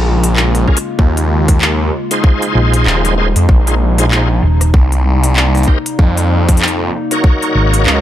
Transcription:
Already playing: detuned saw bass A#1, ambient pad C#3 G#3 A#3 F4
0.24 closed hi-hat
0.36 clap
0.55 cross-stick, closed hi-hat
0.68 tonewheel organ C#4 F4 G#4 A#4, kick
0.77 closed hi-hat
0.99 detuned saw bass D#2, kick
1.17 closed hi-hat
1.48 kick, closed hi-hat
1.61 clap
2.11 tonewheel organ D#4 F4 G#4 C5, closed hi-hat
2.24 ambient pad C3 F3 D#4, kick
2.42 closed hi-hat
2.55 fingered electric bass A#1
2.74 closed hi-hat
2.86 detuned saw bass D#1, clap
3.05 cross-stick, closed hi-hat
3.18 tonewheel organ D#4 F4 G#4 C5
3.36 detuned saw bass F2, closed hi-hat
3.49 detuned saw bass A#1, kick
3.67 tonewheel organ D#4 F4 G#4 C5, closed hi-hat
3.98 tonewheel organ D#4 F4 G#4 C5, closed hi-hat
4.11 tonewheel organ D#4 F4 G#4 C5, clap
4.43 fingered electric bass D#1
4.61 cross-stick, closed hi-hat
4.74 detuned saw bass C2, ambient pad G3 A#3, kick
4.92 closed hi-hat
5.24 closed hi-hat
5.36 clap
5.55 cross-stick, closed hi-hat
5.57 closed hi-hat
5.63 closed hi-hat
5.68 tonewheel organ D#4 G4 A#4 C5, kick
5.86 closed hi-hat
5.99 detuned saw bass F2, kick
6.17 closed hi-hat
6.49 kick, closed hi-hat
6.57 closed hi-hat
6.61 clap
6.68 closed hi-hat
7.11 tonewheel organ D#4 F#4 A#4 C#5, closed hi-hat
7.24 ambient pad C#3 F#3, kick
7.42 closed hi-hat
7.55 fingered electric bass G#1
7.74 closed hi-hat
7.86 detuned saw bass C#2, clap

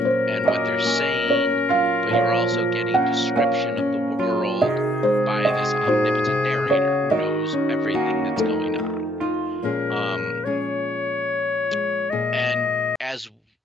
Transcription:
Already playing: nylon-string guitar A#2 F#3 C#4, felt piano F4 F#4, clarinet A#4
0.01 nylon-string guitar A#3, felt piano C5
0.43 clean electric guitar A#3 C#4, nylon-string guitar C#4
0.48 felt piano F#4 D#5
0.85 nylon-string guitar A#3, clean electric guitar C#4
1.28 nylon-string guitar C#4, felt piano C#5
1.69 nylon-string guitar F#3, clean electric guitar F4, felt piano F5
2.09 nylon-string guitar A#2, clean electric guitar F3
2.13 felt piano C#5 F5
2.52 nylon-string guitar A#3
2.94 clean electric guitar A#3 C#4, nylon-string guitar C#4, felt piano F#5
3.36 nylon-string guitar A#3, clean electric guitar C#4, felt piano C#5 F5
3.78 nylon-string guitar C#4
4.19 nylon-string guitar F#3, clean electric guitar F4
4.61 nylon-string guitar C3, clean electric guitar D#3, felt piano F#4 G#4 D#5, clarinet G#4
5.03 nylon-string guitar G#3, felt piano C5
5.45 clean electric guitar G#3 C4 F#4, felt piano D#5
5.85 nylon-string guitar A#2, felt piano D#4 F#4 C5
6.26 nylon-string guitar C3
6.68 nylon-string guitar C#3, clean electric guitar F#4, felt piano C#5
7.10 nylon-string guitar D#3, clean electric guitar D#3, clarinet F#4, felt piano F#4 A#4 D#5
7.53 nylon-string guitar C#4
7.94 clean electric guitar A#3 C#4 F#4, nylon-string guitar F#4
8.36 nylon-string guitar F2 F3 A3 D#4 A4, clean electric guitar D#3, clarinet D#4
8.78 nylon-string guitar A3
9.20 nylon-string guitar D#4, clean electric guitar F4
9.62 nylon-string guitar A#2 F3 G#3 C#4 G#4, clarinet A#4
10.44 nylon-string guitar G#3 C#4 G#4, clarinet C#5
11.71 nylon-string guitar G#3
12.10 nylon-string guitar A#2 G#4, clarinet D#5

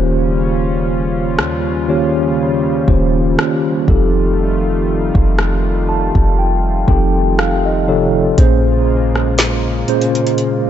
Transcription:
Already playing: 808-style bass D#1, analog synth pad C#3 G3 C#4 F4, tine electric piano D#3 A#3 C#4 F4 G4 C5
1.38 808-style bass D#2, cross-stick
1.88 tine electric piano D#3 A#3 C#4 F4 G4 C#5
2.88 808-style bass D#1, tine electric piano D#3 A#3 C#4 F4 G4 C5, kick
3.39 cross-stick
3.88 808-style bass F1, analog synth pad D#3 A3 F4, tine electric piano F3 C4 D#4 G4 A4, kick
5.15 808-style bass F1, kick
5.39 cross-stick
5.89 tine electric piano A5
6.15 808-style bass F1, kick
6.39 tine electric piano G5
6.88 808-style bass F1, tine electric piano F3 C4 D#4 G4 A4 G5, kick
7.38 tine electric piano F5, cross-stick
7.66 tine electric piano D#5
7.88 tine electric piano C3 F3 D#4 G4 A4 C#5
8.38 808-style bass A#1, tine electric piano A#2 A#3 C#4 G#4 C5, analog synth pad C#3 G#3 A#3 F4, kick, closed hi-hat
9.16 cross-stick
9.38 snare, closed hi-hat
9.88 tine electric piano A#2 A#3 C#4 G#4 C5, closed hi-hat
10.01 closed hi-hat
10.15 closed hi-hat
10.27 closed hi-hat
10.38 closed hi-hat

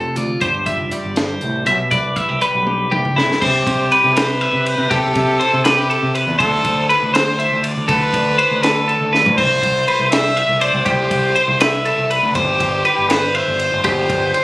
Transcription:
Already playing: clean electric guitar C3 F3 A3 A4 C5
0.16 fingered electric bass D2, clean electric guitar F4 D5, closed hi-hat
0.41 fingered electric bass G1, clean electric guitar G2 G4 C5, kick, closed hi-hat
0.66 clean electric guitar F4 E5, kick, closed hi-hat
0.80 fingered electric bass F1
0.91 clean electric guitar G3 G4 D5, closed hi-hat
1.04 fingered electric bass G1
1.16 clean electric guitar G2 C5, snare, closed hi-hat
1.41 fingered electric bass C2, clean electric guitar A2, closed hi-hat
1.66 fingered electric bass B1, clean electric guitar B2 E5, closed hi-hat
1.91 fingered electric bass C2, clean electric guitar B4 D5, kick, closed hi-hat
2.16 clean electric guitar E4 E5, kick, closed hi-hat
2.29 fingered electric bass C2, clean electric guitar G4
2.41 clean electric guitar G3 B4, closed hi-hat
2.55 fingered electric bass B1
2.67 clean electric guitar G4, high tom
2.91 fingered electric bass C2, clean electric guitar G2 G4, mid tom
3.05 mid tom
3.16 fingered electric bass C3, clean electric guitar E4 B4, snare
3.31 snare
3.41 fingered electric bass C3, trumpet G4, clean electric guitar C5, kick, crash
3.67 fingered electric bass C3, kick, ride
3.92 clean electric guitar B4, ride
4.04 fingered electric bass C3
4.15 trumpet B4, clean electric guitar C5, snare, ride
4.41 clean electric guitar E5, ride
4.53 fingered electric bass C3
4.66 clean electric guitar C5, ride
4.78 fingered electric bass C3
4.90 fingered electric bass C3, clean electric guitar G4, trumpet A4, kick, ride
5.15 fingered electric bass C3, kick, ride
5.40 clean electric guitar C5, ride
5.53 fingered electric bass C3
5.64 trumpet G4, clean electric guitar B4, snare, ride
5.90 clean electric guitar A4, ride
6.03 fingered electric bass C3
6.15 clean electric guitar B4, ride
6.27 fingered electric bass E2
6.39 fingered electric bass D2, trumpet A4, clean electric guitar C5, kick, ride
6.64 fingered electric bass D2, kick, ride
6.89 trumpet B4, clean electric guitar B4, ride
7.03 fingered electric bass D2
7.14 clean electric guitar C5, trumpet C5, snare, ride
7.39 clean electric guitar E5, ride
7.52 fingered electric bass D2
7.64 clean electric guitar D5, ride
7.77 fingered electric bass D2
7.88 fingered electric bass D2, clean electric guitar A4, trumpet B4, kick, ride
8.14 fingered electric bass D2, kick, ride
8.38 clean electric guitar C5, ride
8.51 fingered electric bass D2
8.63 trumpet A4, clean electric guitar B4, snare, ride
8.88 clean electric guitar A4, ride
9.01 fingered electric bass D2
9.13 clean electric guitar B4, snare
9.26 fingered electric bass D2, floor tom
9.37 fingered electric bass C2, trumpet C5, clean electric guitar C5, kick, crash
9.63 fingered electric bass C2, kick, ride
9.88 clean electric guitar B4, ride
9.99 fingered electric bass C2
10.10 clean electric guitar C5, trumpet E5, snare, ride
10.37 clean electric guitar E5, ride
10.49 fingered electric bass C2
10.60 clean electric guitar C5, trumpet D5, ride
10.74 fingered electric bass C2
10.85 fingered electric bass C2, clean electric guitar G4, trumpet C5, kick, ride
11.11 fingered electric bass C2, kick, ride
11.35 clean electric guitar C5, ride
11.48 fingered electric bass C2
11.60 clean electric guitar B4, trumpet E5, snare, ride
11.85 clean electric guitar A4, ride
11.98 fingered electric bass C2
12.10 clean electric guitar B4, ride
12.23 fingered electric bass D2
12.35 fingered electric bass G1, trumpet G4, clean electric guitar C5, kick, ride
12.60 fingered electric bass G1, kick, ride
12.85 clean electric guitar B4, ride
12.98 fingered electric bass G1
13.09 trumpet B4, clean electric guitar C5, snare, ride
13.34 trumpet C5, clean electric guitar E5, ride
13.48 fingered electric bass G1
13.59 clean electric guitar C5, ride
13.73 fingered electric bass G1
13.84 fingered electric bass G1, clean electric guitar G4, trumpet C5, kick, ride
14.10 fingered electric bass G1, kick, ride
14.34 clean electric guitar C5, ride

